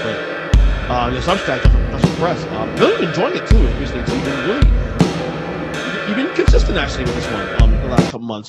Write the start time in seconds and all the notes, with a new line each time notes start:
0.53 kick, crash
1.28 crash
1.65 kick
2.02 snare, crash
2.77 crash
3.50 kick, crash
4.08 snare
4.25 crash
4.62 kick
4.99 snare, crash
5.74 crash
6.48 kick, crash
7.05 snare
7.23 crash
7.60 kick
7.97 snare, crash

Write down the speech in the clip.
But uh, your Substack, just just on the press, um, really enjoying it too recently too. You've been really you've been, you've been consistent actually with this one um the last couple months.